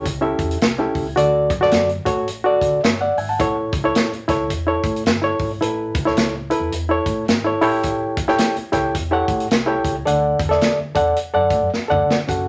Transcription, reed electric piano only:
0.21 C#4 E4 G4 A4 E5
0.78 C#4 E4 G4 A4 E5
1.16 D3 F#4 A4 D5
1.61 F#4 A4 D5
2.05 F#4 A4 C#5
2.44 F#4 A4 D5
2.84 C#5 E5
3.01 D5 F#5
3.18 E5 G#5
3.29 F#5 A5
3.39 A2 E4 A4 C#5
3.84 E4 A4 C#5
4.28 E4 A4 C#5
4.67 E4 A4 C#5
5.22 E4 A4 C#5
5.61 A2 E4 A4 B4
6.05 E4 A4 C#5
6.50 E4 A4 B4
6.89 E4 A4 C#5
7.44 E4 A4 C#5
7.61 A2 E4 G4 A4 C#5 G5
8.28 E4 G4 A4 C#5 G5
8.72 E4 G4 A4 C#5 G5
9.11 E4 G4 A4 C#5 F#5
9.66 E4 G4 A4 C#5 G5
10.05 D3 A4 D5 F#5
10.49 A4 D5 E5
10.95 A4 D5 F#5
11.34 A4 D5 F#5
11.88 A4 D5 F#5
12.28 C#4 F#4 A4 F#5

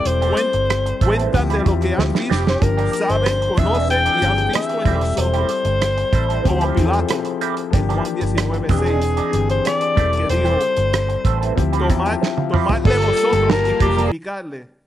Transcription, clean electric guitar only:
0.06 muted clean electric guitar stroke
0.22 E3 A3 C4 G4
0.37 muted clean electric guitar stroke
0.54 muted clean electric guitar stroke
0.70 muted clean electric guitar stroke
0.86 muted clean electric guitar stroke
1.02 E3 A3 C4 A4
1.17 E3 A3 C4 A4
1.34 muted clean electric guitar stroke
1.50 F3 C4 E4 G4
1.65 muted clean electric guitar stroke
1.82 muted clean electric guitar stroke
1.98 muted clean electric guitar stroke
2.14 muted clean electric guitar stroke
2.30 F3 C4 E4 G4
2.46 muted clean electric guitar stroke
2.61 muted clean electric guitar stroke
2.77 F3 A#3 D4 G4
2.93 muted clean electric guitar stroke
3.09 muted clean electric guitar stroke
3.25 muted clean electric guitar stroke
3.42 muted clean electric guitar stroke
3.57 E3 G#3 D4 G#4
3.73 E3 G#3 D4 G#4
3.89 muted clean electric guitar stroke
4.06 E3 G#3 D4 G4
4.22 muted clean electric guitar stroke
4.38 muted clean electric guitar stroke
4.53 muted clean electric guitar stroke
4.70 muted clean electric guitar stroke
4.86 G3 C4 E4 G4
5.02 muted clean electric guitar stroke
5.18 muted clean electric guitar stroke
5.33 G3 C4 E4 G4
5.50 muted clean electric guitar stroke
5.66 muted clean electric guitar stroke
5.81 muted clean electric guitar stroke
5.97 muted clean electric guitar stroke
6.13 G3 C4 E4 A4
6.29 G3 C4 E4 A4
6.45 muted clean electric guitar stroke
6.61 F3 C4 E4 G4
6.77 muted clean electric guitar stroke
6.93 muted clean electric guitar stroke
7.09 muted clean electric guitar stroke
7.25 muted clean electric guitar stroke
7.41 F3 C4 E4 G4
7.57 muted clean electric guitar stroke
7.73 muted clean electric guitar stroke
7.89 F3 A#3 D4 G4
8.05 muted clean electric guitar stroke
8.21 muted clean electric guitar stroke
8.37 muted clean electric guitar stroke
8.53 muted clean electric guitar stroke
8.70 E3 G#3 D4 G#4
8.85 E3 G#3 D4 G#4
9.02 muted clean electric guitar stroke
9.17 E3 G#3 D4 G4
9.33 muted clean electric guitar stroke
9.49 muted clean electric guitar stroke
9.65 muted clean electric guitar stroke
9.81 muted clean electric guitar stroke
9.97 E3 A3 C4 G4
10.13 muted clean electric guitar stroke
10.29 muted clean electric guitar stroke
10.45 E3 A3 C4 G4
10.61 muted clean electric guitar stroke
10.77 muted clean electric guitar stroke
10.93 muted clean electric guitar stroke
11.09 muted clean electric guitar stroke
11.25 E3 A3 C4 A4
11.41 E3 A3 C4 A4
11.57 muted clean electric guitar stroke
11.73 F3 C4 E4 G4
11.89 muted clean electric guitar stroke
12.05 muted clean electric guitar stroke
12.21 muted clean electric guitar stroke
12.37 muted clean electric guitar stroke
12.53 F3 C4 E4 G4
12.69 muted clean electric guitar stroke
12.85 muted clean electric guitar stroke
13.01 F3 A#3 D4 A4
13.18 muted clean electric guitar stroke
13.33 muted clean electric guitar stroke
13.49 muted clean electric guitar stroke
13.65 muted clean electric guitar stroke
13.80 F3 A#3 D4 A#4
13.97 F3 A#3 D4 A#4

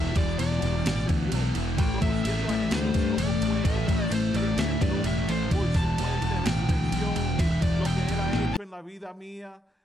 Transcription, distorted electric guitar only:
Already playing: E2 B2 E3
0.15 B2 E3
0.38 E2 B2 E3
0.61 B2 E3
0.85 E2 B2 E3
1.08 B2 E3
1.32 E2 B2 E3
1.55 B2 E3
1.78 A2 E3 A3
2.00 E3 A3
2.25 A2 E3 A3
2.48 E3 A3
2.71 A2 E3 A3
2.94 E3 A3
3.18 A2 E3 A3
3.42 E3 A3
3.64 A2 E3 A3
3.88 E3 A3
4.10 A2 E3 A3
4.34 E3 A3
4.58 A2 E3 A3
4.82 E3 A3
5.05 A2 E3 A3
5.28 E3 A3
5.50 E2 B2 E3
5.75 B2 E3
5.98 E2 B2 E3
6.22 B2 E3
6.45 E2 B2 E3
6.69 B2 E3
6.92 E2 B2 E3
7.16 B2 E3
7.39 E2 B2 E3
7.61 B2 E3
7.85 E2 B2 E3
8.09 B2 E3
8.32 E2 B2 E3

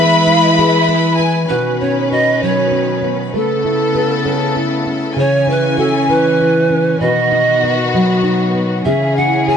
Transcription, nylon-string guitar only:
Already playing: E3 B3 G#4
0.27 E4
0.58 G#4
0.88 B3
1.19 E4
1.50 B2 F#4
1.82 C#4
2.12 F#4
2.42 F#3
2.71 C#4
3.02 B3
3.34 A3 B4
3.65 E4
3.95 B4
4.25 C#4
4.56 E4
4.86 C#4
5.16 C#3 G#4
5.47 E4
5.78 F#4
5.95 G#4
6.09 E3
6.41 E4
6.70 C#4
7.01 B2 B4
7.32 D#4
7.63 B4
7.94 F#3
8.23 D#4
8.54 B3
8.85 C#3 G#4
9.18 E4
9.48 G#4

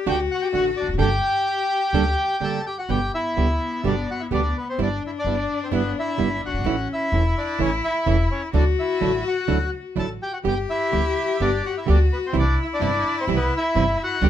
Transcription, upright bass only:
0.06 D2
0.54 A1
0.82 E1
0.89 F1
0.94 F#1
0.99 G1
1.93 D2
2.41 G1
2.89 G1
3.37 D2
3.84 G1
4.31 D2
4.79 G1
5.24 G1
5.71 G1
6.19 G1
6.47 F#1
6.53 G1
6.59 G#1
6.64 A1
7.12 E1
7.59 A1
8.06 E1
8.53 D2
9.01 A1
9.48 D2
9.97 A1
10.45 G1
10.93 D2
11.40 G1
11.88 D2
12.35 C2
12.82 G1
13.27 C2
13.75 G1
14.22 D2

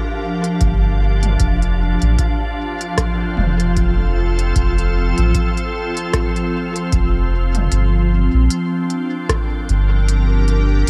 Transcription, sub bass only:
0.61 G1
1.40 F1
2.02 A1
3.37 F1
4.56 F1
5.18 A1
6.93 F1
7.72 G1
8.34 A#1
9.69 G1

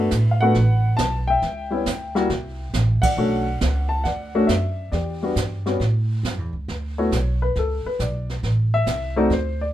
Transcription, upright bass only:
0.12 A2
0.55 A1
0.99 B1
1.42 C#2
1.86 D2
2.30 C2
2.74 A1
3.03 muted upright bass stroke
3.17 B1
3.61 C#2
4.05 D2
4.49 F#2
4.92 E2
5.36 G2
5.80 A2
6.23 F#2
6.38 E2
6.53 C#2
6.68 D2
7.11 B1
7.56 C#2
7.85 muted upright bass stroke
7.99 B1
8.43 A1
8.87 C2
9.30 D2

